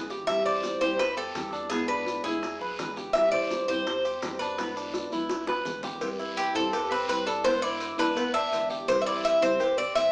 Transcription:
Already playing: analog synth bass A1, nylon-string guitar D3 G#3 B3 E4
0.10 cuban tres G4, high bongo, short guiro, maracas
0.27 nylon-string guitar E3 G3 C4 E4, cuban tres E5, high bongo, long guiro, maracas
0.45 cuban tres C5 D5
0.63 high bongo, short guiro, maracas
0.81 analog synth bass E2, nylon-string guitar G3 C4 E4, cuban tres G4 C5, short guiro, maracas
0.99 cuban tres B4 C5, muted nylon-string guitar stroke, high bongo, long guiro, maracas
1.17 cuban tres G4 A4
1.34 analog synth bass E2, nylon-string guitar E3 G3 C4 E4, high bongo, low bongo, short guiro, maracas
1.53 cuban tres D4, short guiro, maracas
1.70 nylon-string guitar B2 D3 G#3 B3 E4, cuban tres B3 G#4, high bongo, long guiro, maracas
1.88 cuban tres D4 B4, high bongo
2.06 high bongo, short guiro, maracas
2.24 analog synth bass E2, nylon-string guitar D3 G#3 B3 E4, cuban tres E4 G#4, short guiro, maracas
2.43 muted nylon-string guitar stroke, high bongo, long guiro, maracas
2.60 analog synth bass B1, cuban tres B4, high bongo
2.79 analog synth bass A1, nylon-string guitar D3 G#3 B3 E4, high bongo, low bongo, short guiro, maracas
2.96 cuban tres G4, high bongo, short guiro, maracas
3.13 nylon-string guitar E3 G3 C4 E4, cuban tres E5, high bongo, long guiro, maracas
3.32 cuban tres C5 D5
3.51 high bongo, short guiro, maracas
3.68 analog synth bass E2, nylon-string guitar G3 C4 E4, cuban tres G4 C5, short guiro, maracas
3.86 cuban tres C5, muted nylon-string guitar stroke, high bongo, long guiro, maracas
4.05 cuban tres G4, maracas
4.22 analog synth bass E2, nylon-string guitar E3 G3 C4 E4, high bongo, low bongo, short guiro, maracas
4.39 cuban tres D4 B4, short guiro, maracas
4.58 nylon-string guitar B2 D3 G#3 B3 E4, cuban tres B3, high bongo, long guiro, maracas
4.76 cuban tres D4, high bongo, maracas
4.94 high bongo, short guiro, maracas
5.12 analog synth bass B1, nylon-string guitar D3 G#3 B3 E4, cuban tres E4, short guiro, maracas
5.29 muted nylon-string guitar stroke, high bongo, long guiro, maracas
5.47 cuban tres B4, high bongo
5.65 analog synth bass A1, nylon-string guitar D3 G#3 B3 E4, low bongo, short guiro, maracas
5.83 cuban tres G4, low bongo, short guiro, maracas
6.01 nylon-string guitar E3 G3 C4 E4, cowbell, long guiro, maracas
6.19 cuban tres E4, maracas
6.37 cuban tres G4, cowbell, short guiro, maracas
6.55 analog synth bass E2, nylon-string guitar G3 C4 E4, cuban tres C4 A4, short guiro, maracas
6.72 cuban tres G4, muted nylon-string guitar stroke, cowbell, long guiro, maracas
6.91 cuban tres C4 B4, maracas
7.08 analog synth bass E2, nylon-string guitar E3 G3 C4 E4, cuban tres B4, cowbell, short guiro, maracas
7.26 cuban tres D4 A4, short guiro, maracas
7.44 nylon-string guitar B2 D3 G#3 B3 E4, cuban tres B3 C5, cowbell, long guiro, maracas
7.62 cuban tres E4 D5, maracas
7.80 cowbell, short guiro, maracas
7.98 analog synth bass B1, nylon-string guitar D3 G#3 B3 E4, cuban tres D4 B4, cowbell, short guiro, maracas
8.16 cuban tres B3, muted nylon-string guitar stroke, cowbell, long guiro, maracas
8.34 cuban tres D4 E5, cowbell, maracas
8.52 analog synth bass A1, nylon-string guitar D3 G#3 B3 E4, cowbell, short guiro, maracas
8.70 cuban tres G4, short guiro, maracas
8.87 nylon-string guitar E3 G3 C4 E4, cuban tres C5, cowbell, long guiro, maracas
9.02 cuban tres E5
9.06 cuban tres E4 D5, maracas
9.24 cuban tres E5, cowbell, short guiro, maracas
9.41 analog synth bass C2, nylon-string guitar G3 C4 E4, cuban tres C4 C5, short guiro
9.60 cuban tres G4, muted nylon-string guitar stroke, cowbell, long guiro, maracas
9.77 cuban tres C4 D5, maracas
9.95 analog synth bass E2, nylon-string guitar E3 G3 C4 E4, cuban tres E5, cowbell, short guiro, maracas

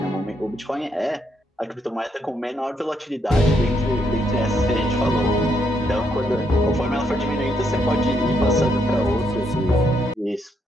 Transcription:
Already playing: double bass section C#2, cello section C#3
3.31 double bass section G#1, cello section G#2, timpani G#2, trombone section D#3 G#3, french horn section B3 G#4, viola section B3, violin section D#4 B4, concert bass drum, taiko, crash, impact
3.47 taiko mid
4.58 taiko
5.06 taiko mid
5.21 trombone section D#3 G#3, french horn section B3 G#4, taiko
5.38 taiko mid
5.86 taiko
6.34 taiko mid
6.48 double bass section G#1, cello section G#2, trombone section D#3 G#3, french horn section B3 G#4, viola section B3, violin section D#4 B4, taiko
6.66 taiko mid
7.77 taiko
8.25 taiko mid
8.40 trombone section D#3 G#3, french horn section B3 G#4, taiko
8.58 taiko mid
9.05 taiko
9.54 taiko mid
9.68 double bass section B1, cello section B2, trombone section D#3 F#3, french horn section B3 B4, viola section B3, violin section D#4 B4, taiko
9.85 taiko mid

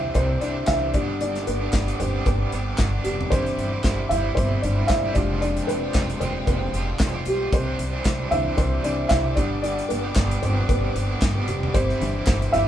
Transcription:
Already playing: upright bass C2, upright piano E3 C4 D4 E4 C5 E5, overdriven electric guitar G3 C4 D4 G4, string section C5 E5 D6
0.15 upright bass C2, upright piano C4 C5, kick, closed hi-hat
0.41 overdriven electric guitar C3 E3 G3 C4 D4 G4, upright piano D4 D5, closed hi-hat
0.67 upright bass C2, upright piano E3 C4 D4 E4 E5, kick, snare, clap, closed hi-hat
0.82 overdriven electric guitar G3 C4 D4 G4
0.94 upright bass G1, overdriven electric guitar G2 D3 G3 B3 D4 G4, upright piano G3 B3 D4 D5, string section B4 G5, kick, closed hi-hat
1.21 upright piano D4 D5, closed hi-hat
1.35 snare, closed hi-hat
1.47 upright bass G1, upright piano B3 B4, closed hi-hat
1.61 overdriven electric guitar G2 D3 G3 B3 D4 G4
1.73 upright bass G1, kick, snare, clap, closed hi-hat
1.88 closed hi-hat
1.99 upright bass G1, overdriven electric guitar G3 B3 D4 G4, upright piano G3 B3 C4 D4 C5, closed hi-hat, floor tom
2.26 upright bass G1, upright piano B3 B4, kick, closed hi-hat
2.52 upright bass G1, overdriven electric guitar G2 D3 G3 B3 D4 G4, closed hi-hat
2.78 upright bass G1, kick, snare, clap, closed hi-hat
2.94 overdriven electric guitar G3 B3 D4 G4
3.04 upright bass F1, upright piano G3 G4, closed hi-hat
3.21 floor tom
3.30 upright bass G1, upright piano E3 C4 D4 C5, overdriven electric guitar G3 C4 E4 G4, string section C5 E5, kick, closed hi-hat
3.46 closed hi-hat
3.58 upright bass G1, closed hi-hat
3.73 overdriven electric guitar G2 D3 G3 C4 E4 G4
3.84 upright bass G1, kick, snare, clap, closed hi-hat
4.09 upright bass G1, overdriven electric guitar G3 C4 E4 G4, upright piano E4 E5, closed hi-hat, floor tom
4.35 upright bass G1, upright piano C4 C5, kick, closed hi-hat
4.62 upright bass G1, overdriven electric guitar G2 D3 G3 C4 E4 G4, upright piano D4 D5, closed hi-hat
4.87 upright bass G1, upright piano E4 E5, kick, snare, clap, closed hi-hat
5.04 overdriven electric guitar G3 C4 E4 G4
5.13 upright bass F1, overdriven electric guitar F3 G#3 C4, upright piano G#3 D4 F4 G4 D5, string section F5 G5, kick, closed hi-hat
5.18 overdriven electric guitar F4 G4
5.41 upright piano D4 D5, closed hi-hat
5.57 closed hi-hat
5.67 upright bass F1, upright piano C4 B4, closed hi-hat
5.83 overdriven electric guitar F3 G#3 C4 F4 G4
5.94 upright bass F1, kick, snare, clap, closed hi-hat
6.10 closed hi-hat
6.20 upright bass F1, overdriven electric guitar G#3 C4 F4 G4, upright piano C4 C5, closed hi-hat, floor tom
6.47 upright bass F1, upright piano B3 B4, kick, closed hi-hat
6.73 upright bass F1, overdriven electric guitar F3 G#3 C4 F4 G4, closed hi-hat
6.99 upright bass F1, kick, snare, clap, closed hi-hat
7.14 overdriven electric guitar C4 F4 G4
7.25 upright bass B1, upright piano G3 G4, closed hi-hat
7.52 upright bass C2, overdriven electric guitar G3 C4 D4 G4, upright piano C4 C5, string section C5 E5 D6, kick, closed hi-hat
7.79 upright bass C2, closed hi-hat
7.93 overdriven electric guitar C3 E3 G3 C4 D4 G4
8.05 upright bass C2, kick, snare, clap, closed hi-hat
8.31 upright bass C2, upright piano E3 C4 D4 E4 E5, overdriven electric guitar G3 C4 D4 G4, closed hi-hat, floor tom
8.57 upright bass C2, upright piano C4 C5, kick, closed hi-hat
8.84 upright bass C2, overdriven electric guitar C3 E3 G3 C4 D4 G4, upright piano D4 D5, closed hi-hat
9.09 upright bass C2, upright piano E4 E5, kick, snare, clap, closed hi-hat
9.25 overdriven electric guitar G3 C4 D4 G4
9.35 upright bass G1, overdriven electric guitar G2 D3 G3 B3 D4 G4, upright piano G3 B3 D4 D5, string section B4 G5, kick, closed hi-hat
9.62 upright piano D4 D5, closed hi-hat
9.79 closed hi-hat
9.89 upright bass G1, upright piano B3 B4, closed hi-hat
10.03 overdriven electric guitar G2 D3 G3 B3 D4 G4
10.16 upright bass G1, kick, snare, clap, closed hi-hat
10.31 closed hi-hat
10.42 upright bass G1, overdriven electric guitar G3 B3 D4 G4, upright piano C4 C5, closed hi-hat, floor tom
10.69 upright bass G1, upright piano B3 B4, kick, closed hi-hat
10.95 upright bass G1, overdriven electric guitar G2 D3 G3 B3 D4 G4, closed hi-hat
11.22 upright bass G1, kick, snare, clap, closed hi-hat
11.36 overdriven electric guitar G3 B3 D4 G4
11.48 upright bass F1, upright piano G3 G4, closed hi-hat
11.63 floor tom
11.74 upright bass G1, overdriven electric guitar G3 C4 E4 G4, upright piano C4 C5, string section C5 E5, kick, closed hi-hat
11.89 snare
12.00 upright bass G1, upright piano E3 C4 D4, closed hi-hat
12.16 overdriven electric guitar G2 D3 G3 C4 E4 G4
12.27 upright bass G1, kick, snare, clap, closed hi-hat
12.42 closed hi-hat
12.52 upright bass G1, overdriven electric guitar G3 C4 E4 G4, upright piano E4 E5, closed hi-hat, floor tom

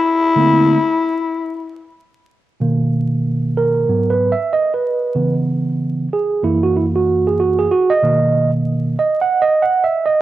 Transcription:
Already playing: tenor saxophone E4
0.36 tine electric piano D3 A3 A#3 C4 E4
2.60 tine electric piano B2 D#3 A#3
3.57 tine electric piano A#4
3.88 tine electric piano G#2 F#3 B3
4.10 tine electric piano B4
4.32 tine electric piano E5
4.53 tine electric piano D#5
4.74 tine electric piano B4
5.15 tine electric piano C#3 E3 B3
6.13 tine electric piano G#4
6.43 tine electric piano F#2 E3 A#3 E4
6.63 tine electric piano F#4
6.77 tine electric piano E4
6.96 tine electric piano F#4
7.27 tine electric piano G#4
7.40 tine electric piano F#4
7.58 tine electric piano G#4
7.71 tine electric piano F#4
7.90 tine electric piano D#5
8.02 tine electric piano B2 D#3 A#3
8.99 tine electric piano D#5
9.22 tine electric piano F#5
9.42 tine electric piano D#5
9.62 tine electric piano F#5
9.84 tine electric piano E5
10.06 tine electric piano D#5

